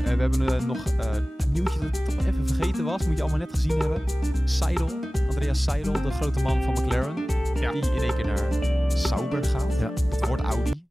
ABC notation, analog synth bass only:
X:1
M:4/4
L:1/16
Q:"Swing 16ths" 1/4=112
K:Cdor
V:1 name="Analog synth bass" clef=bass
C,,3 C,, z2 C,,3 z C,,3 C,,3 | C,,3 C,, z2 C,,3 z C,,3 C,,3 | C,,3 C,, z2 C,,4 G,,,3 C,,3 | C,,3 C,, z2 C,,3 z C,,3 C,,3 |
C,,3 C,, z2 C,,3 z C,,3 C,,3 |]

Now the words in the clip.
Eh, we hebben nog eh, een nieuwtje dat ik toch even vergeten was. Moet je allemaal net gezien hebben. Seidel, Andreas Seidel, de grote man van McLaren. Ja. Die in één keer naar Sauber gaat. Ja. Dat Maar- wordt Audi.